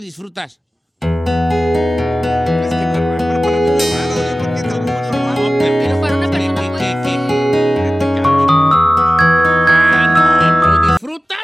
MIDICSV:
0, 0, Header, 1, 3, 480
1, 0, Start_track
1, 0, Key_signature, 4, "major"
1, 0, Tempo, 480769
1, 1017, Time_signature, 4, 2, 24, 8
1, 10953, End_track
2, 0, Start_track
2, 0, Title_t, "Glockenspiel"
2, 0, Program_c, 0, 9
2, 8234, Note_on_c, 0, 85, 70
2, 8475, Note_off_c, 0, 85, 0
2, 8475, Note_on_c, 0, 87, 67
2, 8692, Note_off_c, 0, 87, 0
2, 8700, Note_on_c, 0, 88, 68
2, 9146, Note_off_c, 0, 88, 0
2, 9173, Note_on_c, 0, 92, 79
2, 9646, Note_off_c, 0, 92, 0
2, 9658, Note_on_c, 0, 92, 86
2, 10103, Note_off_c, 0, 92, 0
2, 10139, Note_on_c, 0, 88, 77
2, 10582, Note_off_c, 0, 88, 0
2, 10606, Note_on_c, 0, 87, 69
2, 10953, Note_off_c, 0, 87, 0
2, 10953, End_track
3, 0, Start_track
3, 0, Title_t, "Steel-string acoustic guitar"
3, 0, Program_c, 1, 25
3, 1016, Note_on_c, 1, 40, 61
3, 1261, Note_on_c, 1, 59, 45
3, 1501, Note_on_c, 1, 68, 45
3, 1742, Note_on_c, 1, 63, 45
3, 1978, Note_on_c, 1, 47, 50
3, 2224, Note_off_c, 1, 59, 0
3, 2228, Note_on_c, 1, 59, 49
3, 2459, Note_on_c, 1, 52, 48
3, 2460, Note_off_c, 1, 47, 0
3, 2703, Note_off_c, 1, 59, 0
3, 2707, Note_on_c, 1, 59, 50
3, 2915, Note_off_c, 1, 68, 0
3, 2925, Note_off_c, 1, 40, 0
3, 2937, Note_on_c, 1, 40, 62
3, 2967, Note_off_c, 1, 63, 0
3, 3182, Note_off_c, 1, 59, 0
3, 3186, Note_on_c, 1, 59, 44
3, 3427, Note_on_c, 1, 68, 52
3, 3668, Note_on_c, 1, 61, 46
3, 3786, Note_off_c, 1, 61, 0
3, 3786, Note_on_c, 1, 63, 40
3, 3907, Note_on_c, 1, 47, 46
3, 4151, Note_off_c, 1, 59, 0
3, 4155, Note_on_c, 1, 59, 47
3, 4382, Note_off_c, 1, 40, 0
3, 4387, Note_on_c, 1, 44, 51
3, 4626, Note_off_c, 1, 44, 0
3, 4630, Note_on_c, 1, 45, 51
3, 4839, Note_off_c, 1, 68, 0
3, 4852, Note_off_c, 1, 47, 0
3, 4864, Note_on_c, 1, 47, 61
3, 4865, Note_off_c, 1, 52, 0
3, 4867, Note_off_c, 1, 63, 0
3, 4868, Note_off_c, 1, 45, 0
3, 5112, Note_off_c, 1, 59, 0
3, 5116, Note_on_c, 1, 61, 46
3, 5352, Note_on_c, 1, 68, 52
3, 5591, Note_on_c, 1, 63, 51
3, 5825, Note_off_c, 1, 47, 0
3, 5831, Note_on_c, 1, 42, 48
3, 6068, Note_off_c, 1, 61, 0
3, 6080, Note_on_c, 1, 61, 48
3, 6311, Note_on_c, 1, 54, 47
3, 6542, Note_off_c, 1, 61, 0
3, 6554, Note_on_c, 1, 61, 48
3, 6759, Note_off_c, 1, 42, 0
3, 6759, Note_off_c, 1, 54, 0
3, 6760, Note_off_c, 1, 68, 0
3, 6761, Note_off_c, 1, 61, 0
3, 6787, Note_on_c, 1, 47, 64
3, 7033, Note_on_c, 1, 61, 45
3, 7063, Note_off_c, 1, 63, 0
3, 7279, Note_on_c, 1, 68, 54
3, 7516, Note_on_c, 1, 63, 47
3, 7745, Note_off_c, 1, 47, 0
3, 7749, Note_on_c, 1, 42, 52
3, 7979, Note_off_c, 1, 61, 0
3, 7991, Note_on_c, 1, 61, 45
3, 8228, Note_on_c, 1, 49, 52
3, 8462, Note_off_c, 1, 49, 0
3, 8466, Note_on_c, 1, 51, 48
3, 8675, Note_off_c, 1, 42, 0
3, 8677, Note_off_c, 1, 61, 0
3, 8679, Note_off_c, 1, 63, 0
3, 8680, Note_off_c, 1, 68, 0
3, 8704, Note_off_c, 1, 51, 0
3, 8713, Note_on_c, 1, 40, 61
3, 8956, Note_on_c, 1, 59, 47
3, 9188, Note_on_c, 1, 52, 57
3, 9430, Note_on_c, 1, 63, 44
3, 9666, Note_off_c, 1, 52, 0
3, 9670, Note_on_c, 1, 52, 46
3, 9905, Note_off_c, 1, 59, 0
3, 9909, Note_on_c, 1, 59, 44
3, 10150, Note_off_c, 1, 63, 0
3, 10154, Note_on_c, 1, 63, 47
3, 10375, Note_off_c, 1, 52, 0
3, 10387, Note_on_c, 1, 52, 50
3, 10606, Note_off_c, 1, 40, 0
3, 10618, Note_on_c, 1, 40, 59
3, 10648, Note_off_c, 1, 63, 0
3, 10862, Note_off_c, 1, 59, 0
3, 10866, Note_on_c, 1, 59, 44
3, 10953, Note_off_c, 1, 40, 0
3, 10953, Note_off_c, 1, 52, 0
3, 10953, Note_off_c, 1, 59, 0
3, 10953, End_track
0, 0, End_of_file